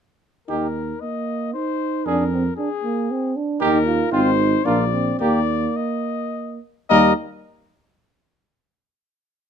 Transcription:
0.48 tuba D#2, french horn D#4, trumpet G4, cornet A#4
1.01 euphonium A#3, cornet D#5
1.54 euphonium D#4, cornet C5
2.06 tuba F2, euphonium D4, french horn D4, trumpet G#4, cornet A#4
2.33 euphonium C4
2.57 euphonium D4, cornet G#4
2.84 euphonium A#3
3.11 euphonium C4
3.36 euphonium D4
3.60 tuba D#2, euphonium D#4, french horn D#4, trumpet G4, cornet A#4
3.86 euphonium F4
4.12 tuba G#1, french horn C4, euphonium D#4, trumpet F4, cornet C5
4.65 tuba A#1, french horn A#3, euphonium D4, trumpet F4, cornet D5
4.93 euphonium C4
5.20 tuba D#2, french horn A#3, euphonium A#3, trumpet G4, cornet D5
5.76 cornet D#5
6.89 tuba D#2, euphonium G3, french horn A#3, trumpet A#4, cornet D#5

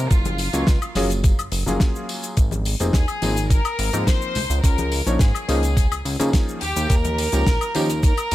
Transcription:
Already playing: electric grand piano A#4, violin section A#4
0.11 analog synth bass F#1, violin section F4, kick, closed hi-hat, tambourine, cabasa
0.25 closed hi-hat, high conga, cabasa
0.38 open hi-hat, tambourine
0.53 analog synth bass C#2, electric grand piano F#3 A#3 C#4 F4 C#5, closed hi-hat, tambourine, cabasa
0.67 analog synth bass C#2, kick, snare, closed hi-hat, tambourine, cabasa
0.82 closed hi-hat, cabasa, high woodblock
0.95 analog synth bass F#1, electric grand piano F#3 A#3 C#4 F4 G#4, snare, open hi-hat, tambourine, high conga
1.10 closed hi-hat, tambourine, cabasa
1.24 kick, closed hi-hat, tambourine, cabasa
1.38 analog synth bass F#1, closed hi-hat, cabasa, high woodblock
1.52 analog synth bass F#1, open hi-hat, tambourine
1.66 analog synth bass F#1, electric grand piano F#3 A#3 C#4 F4 G#4, closed hi-hat, tambourine, high conga, cabasa
1.80 kick, snare, closed hi-hat, tambourine, cabasa
1.96 cabasa
2.09 open hi-hat, tambourine
2.23 closed hi-hat, tambourine, cabasa
2.37 analog synth bass G#1, kick, closed hi-hat, tambourine, cabasa
2.51 closed hi-hat, high conga, cabasa
2.65 open hi-hat, tambourine
2.80 analog synth bass F1, electric grand piano F3 A#3 C4 D#4 G#4, closed hi-hat, tambourine, cabasa
2.93 analog synth bass D#2, violin section G#4, kick, snare, closed hi-hat, tambourine, cabasa
3.08 closed hi-hat, cabasa, high woodblock
3.22 analog synth bass G#1, electric grand piano F3 A#3 C4 D#4 G#4, open hi-hat, tambourine, high conga
3.36 closed hi-hat, tambourine, cabasa
3.50 violin section A#4, kick, closed hi-hat, tambourine, cabasa
3.65 closed hi-hat, cabasa, high woodblock
3.79 analog synth bass G#1, open hi-hat, tambourine
3.93 analog synth bass G#2, electric grand piano F3 A#3 C4 D#4 A#4, closed hi-hat, tambourine, high conga, cabasa
4.07 violin section C5, kick, snare, closed hi-hat, tambourine, cabasa
4.22 cabasa
4.35 analog synth bass C#2, open hi-hat, tambourine, low conga
4.50 analog synth bass C#2, closed hi-hat, tambourine, cabasa
4.64 analog synth bass C#2, violin section A#4, kick, closed hi-hat, tambourine, cabasa
4.78 closed hi-hat, high conga, cabasa
4.92 open hi-hat, tambourine
5.06 analog synth bass A#1, electric grand piano F3 A#3 C#4 D#4 C#5, closed hi-hat, tambourine, cabasa
5.19 analog synth bass G#2, violin section G#4, kick, snare, closed hi-hat, tambourine, cabasa
5.35 closed hi-hat, cabasa, high woodblock
5.48 analog synth bass C#2, electric grand piano F3 A#3 C#4 D#4 G#4, open hi-hat, tambourine, high conga
5.63 closed hi-hat, tambourine, cabasa
5.77 kick, closed hi-hat, tambourine, cabasa
5.92 analog synth bass C#2, closed hi-hat, cabasa, high woodblock
6.05 analog synth bass C#2, open hi-hat, tambourine
6.19 analog synth bass C#3, electric grand piano F3 A#3 C#4 D#4 G#4, closed hi-hat, tambourine, high conga, cabasa
6.33 kick, snare, closed hi-hat, tambourine, cabasa
6.49 cabasa
6.61 analog synth bass D#2, violin section G4, open hi-hat, tambourine
6.76 analog synth bass D#2, closed hi-hat, tambourine, cabasa
6.90 analog synth bass D#2, violin section A#4, kick, closed hi-hat, tambourine, cabasa
7.05 closed hi-hat, high conga, cabasa
7.18 open hi-hat, tambourine
7.32 analog synth bass C#2, electric grand piano F3 A#3 C#4 D#4 G4, closed hi-hat, tambourine, cabasa
7.46 analog synth bass A#1, kick, snare, closed hi-hat, tambourine, cabasa
7.61 closed hi-hat, cabasa, high woodblock
7.75 analog synth bass D#2, electric grand piano F3 A#3 C#4 D#4 G4, open hi-hat, tambourine, high conga
7.90 closed hi-hat, tambourine, cabasa
8.03 violin section A#4, kick, closed hi-hat, tambourine, cabasa
8.17 closed hi-hat, cabasa, high woodblock
8.31 open hi-hat, tambourine

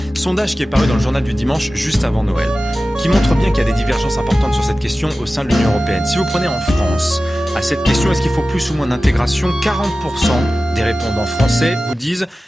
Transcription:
Already playing: fretless electric bass D2, tonewheel organ G#3 C4 D4, saxophone section C4 D4 G#4
0.37 closed hi-hat
0.75 fretless electric bass C2, clean electric guitar A#2 G#3 C4 D4, snare, closed hi-hat
1.55 closed hi-hat
1.94 fretless electric bass A#1, tonewheel organ D3 G#3 C4, kick, closed hi-hat
2.34 harmonica C#5
2.57 harmonica F5
2.73 harmonica A#4, closed hi-hat
2.95 harmonica C#5
3.12 fretless electric bass G#1, clean electric guitar A#2 G#3 C4 D4, harmonica F5, snare, closed hi-hat
3.35 harmonica A#4
3.54 harmonica C#5
3.71 harmonica F5
3.91 harmonica A#4, closed hi-hat
4.30 fretless electric bass C2, harmonica G#4, kick, closed hi-hat
5.10 closed hi-hat
5.50 fretless electric bass D2, clean electric guitar A#2 G#3 C4 D4, harmonica F5, snare, closed hi-hat
6.29 closed hi-hat
6.68 fretless electric bass D#2, clean electric guitar D#3 C#4 F4 G4, tonewheel organ G3 C#4 F4, saxophone section C#4 F4 G4, harmonica D#5, kick, closed hi-hat
7.11 harmonica C#5
7.47 harmonica C#5, closed hi-hat
7.85 fretless electric bass C2, clean electric guitar D#3 C#4 F4 G4, harmonica A#4, snare, closed hi-hat
8.65 closed hi-hat
9.04 fretless electric bass C#2, kick, closed hi-hat
9.45 harmonica C#6
9.83 harmonica A#5, closed hi-hat
10.22 fretless electric bass D#2, clean electric guitar D#3 C#4 F4 G4, harmonica F5, snare, closed hi-hat
11.00 closed hi-hat
11.37 clean electric guitar A#2 G#3 C4, fretless electric bass A#2, tonewheel organ A#3 D4 G#4, saxophone section A#3 D4 G#4, kick, closed hi-hat
11.41 clean electric guitar D4

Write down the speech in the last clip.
Sondage qui est paru dans le journal du dimanche juste avant Noël qui montre bien qu'il y a des divergences importantes sur cette question au sein de l'Union européenne. Si vous prenez en France, à cette question, est-ce qu'il faut plus ou moins d'intégration? 40% des répondants français vous disent